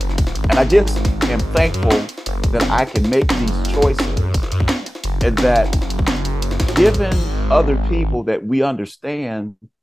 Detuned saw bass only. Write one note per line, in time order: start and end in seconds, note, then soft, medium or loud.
0.01 0.34 F#1 medium
0.35 1.21 G#1 loud
1.22 1.55 G#1 medium
1.57 1.73 F#1 loud
1.74 1.90 F#2 medium
2.26 2.42 F#1 medium
2.44 2.77 F#1 medium
3.30 4.16 F#1 medium
4.17 4.33 F#2 medium
4.34 4.50 F#1 loud
4.52 4.68 F#2 medium
5.04 5.20 F#1 medium
5.21 5.54 F#1 loud
5.56 6.06 F#1 loud
6.08 6.58 F#1 medium
6.60 7.10 A1 loud
7.12 8.12 G#1 loud